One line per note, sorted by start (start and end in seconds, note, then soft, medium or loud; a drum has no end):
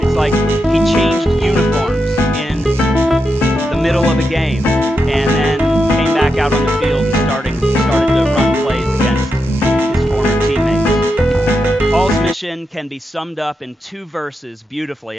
0.02 0.15 E1 loud
0.02 0.45 G#4 medium
0.02 long guiro medium
0.18 0.55 G#1 medium
0.33 0.54 B3 medium
0.33 0.55 E4 medium
0.33 0.55 G#4 medium
0.33 high conga medium
0.33 short guiro medium
0.47 0.62 G#4 medium
0.47 short guiro medium
0.64 0.89 G#1 medium
0.64 1.07 E4 medium
0.64 long guiro medium
0.80 high conga medium
0.94 1.07 G#1 medium
0.94 1.16 B3 medium
0.94 1.16 E4 medium
0.94 1.16 B4 medium
0.94 high conga medium
0.94 short guiro medium
1.10 1.24 E4 medium
1.10 short guiro medium
1.26 1.38 E1 loud
1.26 1.40 G#4 medium
1.26 long guiro medium
1.41 1.79 G#1 medium
1.41 1.55 G#4 loud
1.56 1.78 B3 medium
1.56 1.78 E4 medium
1.56 1.74 G#4 medium
1.56 1.78 B4 medium
1.56 high conga medium
1.56 short guiro medium
1.72 1.90 A4 medium
1.72 short guiro medium
1.88 2.13 G#1 medium
1.88 2.34 B4 medium
1.88 long guiro medium
2.18 2.31 G#1 medium
2.18 2.40 B3 medium
2.18 2.40 E4 medium
2.18 2.40 G#4 medium
2.18 high conga medium
2.18 short guiro medium
2.33 short guiro medium
2.50 2.62 A1 loud
2.50 long guiro medium
2.65 3.02 C2 medium
2.65 2.72 G#4 loud
2.79 3.02 C4 medium
2.79 3.02 E4 medium
2.79 2.94 A4 medium
2.79 3.02 A4 medium
2.79 high conga medium
2.79 short guiro medium
2.95 3.10 E4 medium
2.95 short guiro medium
3.10 3.36 C2 medium
3.10 3.18 E4 loud
3.10 long guiro medium
3.26 3.43 G#4 medium
3.41 3.55 C2 medium
3.41 3.63 C4 medium
3.41 3.64 E4 medium
3.41 3.58 A4 medium
3.41 3.64 A4 medium
3.41 high conga medium
3.41 short guiro medium
3.56 3.75 D4 medium
3.56 short guiro medium
3.73 3.86 A1 loud
3.73 4.04 E4 medium
3.73 long guiro medium
3.89 4.26 C2 medium
4.03 4.25 C4 medium
4.03 4.25 E4 medium
4.03 4.26 B4 medium
4.03 high conga medium
4.03 short guiro medium
4.20 short guiro medium
4.36 4.60 C2 medium
4.36 long guiro medium
4.51 high conga medium
4.65 4.79 C2 medium
4.65 4.87 C4 medium
4.65 4.98 E4 medium
4.65 4.88 E4 medium
4.65 4.88 A4 medium
4.65 high conga medium
4.65 short guiro medium
4.82 short guiro medium
4.97 5.10 E1 loud
4.97 5.42 G#4 medium
4.97 high timbale medium
4.97 long guiro medium
5.13 5.50 G#1 medium
5.27 5.49 B3 medium
5.27 5.49 E4 medium
5.27 5.50 G#4 medium
5.27 high conga medium
5.27 high timbale medium
5.27 short guiro medium
5.43 5.58 G#4 medium
5.43 high timbale medium
5.43 short guiro medium
5.59 5.84 G#1 medium
5.59 6.02 E4 medium
5.59 high timbale medium
5.59 long guiro medium
5.75 high conga medium
5.90 6.03 G#1 medium
5.90 6.12 B3 medium
5.90 6.12 E4 medium
5.90 6.12 G#4 medium
5.90 high conga medium
5.90 high timbale medium
5.90 short guiro medium
6.05 6.18 E4 medium
6.05 high timbale medium
6.05 short guiro medium
6.19 6.34 E1 loud
6.19 6.26 G#4 loud
6.19 high timbale medium
6.19 long guiro medium
6.34 6.74 G#1 medium
6.34 6.49 G#4 medium
6.50 6.74 B3 medium
6.50 6.74 E4 medium
6.50 6.65 G#4 medium
6.50 6.74 B4 medium
6.50 high conga medium
6.50 high timbale medium
6.50 short guiro medium
6.67 6.81 A4 loud
6.67 high timbale medium
6.67 short guiro medium
6.82 7.08 G#1 medium
6.82 7.26 B4 loud
6.82 high timbale medium
6.82 long guiro medium
6.99 high conga medium
7.13 7.27 G#1 medium
7.13 7.35 B3 medium
7.13 7.36 E4 medium
7.13 7.36 G#4 medium
7.13 high conga medium
7.13 high timbale medium
7.13 low timbale medium
7.13 short guiro medium
7.29 high timbale medium
7.29 short guiro medium
7.45 7.58 A1 loud
7.45 high timbale medium
7.45 long guiro medium
7.62 7.98 C2 medium
7.62 7.76 G#4 loud
7.75 7.97 C4 medium
7.75 7.98 E4 medium
7.75 7.98 A4 medium
7.75 high conga medium
7.75 high timbale medium
7.75 short guiro medium
7.79 7.92 A4 medium
7.91 8.07 E4 medium
7.91 high timbale medium
7.91 short guiro medium
8.07 8.33 C2 medium
8.07 8.23 E4 loud
8.07 high timbale medium
8.07 long guiro medium
8.25 8.39 D4 medium
8.37 8.51 C2 medium
8.37 8.60 C4 medium
8.37 8.60 E4 medium
8.37 8.56 E4 medium
8.37 8.60 A4 medium
8.37 high conga medium
8.37 high timbale medium
8.37 short guiro medium
8.54 8.71 G#4 medium
8.54 high timbale medium
8.54 short guiro medium
8.70 8.82 A1 loud
8.70 9.01 A4 medium
8.70 high timbale medium
8.70 long guiro medium
8.86 9.23 C2 medium
9.00 9.22 C4 medium
9.00 9.22 E4 medium
9.00 9.22 B4 medium
9.00 high conga medium
9.00 high timbale medium
9.00 short guiro medium
9.16 high timbale medium
9.16 short guiro medium
9.31 9.57 C2 medium
9.31 high timbale medium
9.31 long guiro medium
9.48 high conga medium
9.62 9.76 C2 medium
9.62 9.84 C4 medium
9.62 9.84 E4 medium
9.62 9.96 E4 medium
9.62 9.84 A4 medium
9.62 high conga medium
9.62 high timbale medium
9.62 short guiro medium
9.79 high timbale medium
9.79 short guiro medium
9.94 10.06 E1 loud
9.94 10.40 G#4 loud
9.94 high timbale medium
9.94 long guiro medium
10.10 10.47 G#1 medium
10.24 10.46 B3 medium
10.24 10.46 E4 medium
10.24 10.46 G#4 medium
10.24 high conga medium
10.24 high timbale medium
10.24 short guiro medium
10.40 10.58 G#4 medium
10.40 high timbale medium
10.40 short guiro medium
10.56 10.81 G#1 medium
10.56 10.87 E4 medium
10.56 high timbale medium
10.56 long guiro medium
10.71 high conga medium
10.85 11.00 G#1 medium
10.85 11.08 B3 medium
10.85 11.08 E4 medium
10.85 11.08 G#4 medium
10.85 11.16 G#4 medium
10.85 high conga medium
10.85 high timbale medium
10.85 low timbale medium
10.85 short guiro medium
11.02 high timbale medium
11.02 short guiro medium
11.17 11.31 E1 loud
11.17 11.61 B4 loud
11.17 high timbale medium
11.17 long guiro medium
11.34 11.71 G#1 medium
11.47 11.70 B3 medium
11.47 11.70 E4 medium
11.47 11.70 G#4 medium
11.47 high conga medium
11.47 high timbale medium
11.47 short guiro medium
11.64 11.79 B4 loud
11.64 high timbale medium
11.64 short guiro medium
11.80 12.05 G#1 medium
11.80 12.09 G#4 loud
11.80 high timbale medium
11.80 long guiro medium
11.95 high conga medium
12.09 12.24 G#1 medium
12.09 12.32 B3 medium
12.09 12.32 E4 medium
12.09 12.34 E4 medium
12.09 12.32 G#4 medium
12.09 high conga medium
12.09 high timbale medium
12.09 short guiro medium
12.27 high timbale medium
12.27 short guiro medium